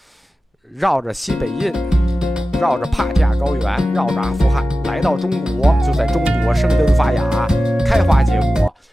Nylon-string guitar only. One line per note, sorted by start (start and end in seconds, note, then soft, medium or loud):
1.29 1.88 A#3 medium
1.29 1.58 C#4 soft
1.29 1.59 F4 medium
1.29 1.59 C5 soft
1.73 2.16 C#4 soft
1.73 2.16 F4 medium
1.73 2.17 C5 medium
1.91 2.50 F3 medium
2.21 2.40 C#4 soft
2.21 2.40 F4 medium
2.21 2.41 C5 medium
2.53 3.12 A#3 medium
2.53 2.83 C#4 soft
2.53 2.83 F4 soft
2.53 2.83 C5 medium
2.98 3.41 C#4 medium
2.98 3.41 F4 soft
2.98 3.41 C5 medium
3.15 3.74 F3 medium
3.45 3.72 C#4 soft
3.45 3.72 F4 soft
3.45 3.72 C5 soft
3.77 4.36 F#3 medium
3.77 4.04 C#4 medium
3.77 4.04 F4 medium
3.77 4.04 A#4 medium
4.07 4.34 C#4 soft
4.07 4.34 F4 soft
4.07 4.35 A#4 medium
4.39 4.99 C#3 medium
4.39 4.81 C#4 soft
4.39 4.81 F4 medium
4.39 4.82 A#4 medium
4.84 5.27 C#4 soft
4.84 5.27 F4 medium
4.84 5.27 A#4 medium
5.02 5.61 F#3 medium
5.32 5.58 C#4 soft
5.32 5.59 F4 soft
5.32 5.59 A#4 soft
5.64 6.23 C#3 medium
5.64 6.06 C#4 medium
5.64 6.06 F4 medium
5.64 6.06 A#4 medium
6.09 6.51 C#4 soft
6.09 6.51 F4 soft
6.09 6.52 C5 medium
6.26 6.85 A#3 medium
6.70 6.97 C#4 medium
6.70 6.98 F4 medium
6.70 6.98 C5 medium
6.88 7.47 F3 soft
7.04 7.29 C#4 soft
7.04 7.30 F4 medium
7.04 7.30 C5 medium
7.32 7.44 C#4 medium
7.32 7.44 F4 medium
7.32 7.44 C5 medium
7.49 8.08 A#3 medium
7.49 7.79 C#4 medium
7.49 7.79 F4 medium
7.49 7.79 C5 medium
7.94 8.21 C#4 medium
7.94 8.21 F4 medium
7.94 8.21 C5 medium
8.11 8.68 F3 soft
8.27 8.68 C#4 soft
8.27 8.68 F4 medium
8.27 8.68 C5 medium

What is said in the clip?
绕着西北印。绕着帕提亚高原，绕着阿富汗来到中国，就在中国生根发芽、开花结果，